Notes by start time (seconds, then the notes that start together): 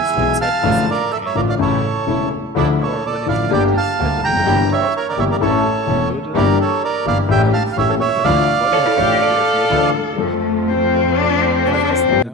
Already playing: E5 G#5
0.16 B1 B2 E3 G#3 B3 E4 G#4
0.41 F5 A5
0.63 A1 A2 D3 F3 A3 D4 F4
0.91 A#4 D5
1.12 A4 E5
1.26 C#5 E5
1.35 A1 A2 D3 F3 A3 D4 F4 A#4 D5
1.49 D5 F5
1.59 A1 A2 C#3 E3 A3 C#4 E4 A4 C#5
2.07 E1 E2 C#3 E3 A3 C#4 E4
2.55 D2 D3 F3 A3 D4 E4 A4 D5
2.83 A4 C#5
3.06 A4 D5
3.26 A1 A2 D3 F3 A3 D4 E4 D5 F5
3.50 G1 G2 D3 G3 A#3 D4 G4 D5 G5
3.77 F5 A5
3.99 D2 D3 G3 A#3 D4 G4
4.24 F1 G5 A#5
4.28 E2
4.33 F2
4.40 F#2
4.46 G1 G2 E3 G3 A#3 E4 G4
4.72 C#5 E5
4.97 A#4 C#5
5.09 A#4 D5
5.17 G1 G2 E3 G3 A#3 E4 G4 C#5 E5
5.31 A#4 D5
5.41 A1 A2 E3 A3 C#4 E4 A4 C#5
5.87 E1 E2 E3 A3 C#4 E4 A4
6.34 G1 G2 E3 G3 A#3 E4 G4 A#4 D5
6.61 A4 C#5
6.85 A#4 D5
7.06 G1 G2 E3 G3 A#3 E4 G4 D5 F5
7.29 A1 A2 E3 A3 D4 G4 E5 G5
7.53 F5 A5
7.73 E3 A3 G4 F5
7.77 A1 A2 A3 C#4 G4 C#5 E5
7.89 A4 C#5
8.00 C#5 E5
8.24 D2 D3 E3 F3 A3 D4 E4 F4 D5 F5
8.72 A4 C#5
8.85 E4 A4
8.97 A1 A2 E3 F3 A3 D4 E4 F4 G4 C#5
9.22 A4 D5
9.69 D2 D3 E3 F3 A3 D4 E4 F4
10.16 F2 F3 A3 C4 F4
10.21 A4
10.68 C4
11.16 D4
11.42 C4
11.65 D4
11.89 C4
12.08 G1 G2 F3 A#3 C4 F4 G4